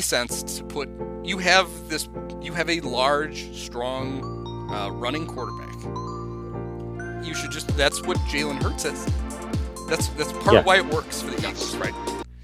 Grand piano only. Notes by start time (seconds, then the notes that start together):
0.29 F3 A3 C4 A4
0.98 F3 A3 C4 A4
2.14 F3 A3 C4 A4
2.83 F3 A3 C4 A4
3.98 A#2 F3 A#3 D4 G4
4.68 A#2 F3 A#3 D4 G4
5.83 A#2 F3 A#3 D4 G4
6.52 A#2 F3 A#3 D4 G4
7.67 F3 A3 C4 A4
8.37 F3 A3 C4 A4
9.52 F3 A3 C4 A4
10.21 F3 A3 C4 A4
11.37 A#2 F3 A#3 D4 G4
12.06 A#2 F3 A#3 D4 G4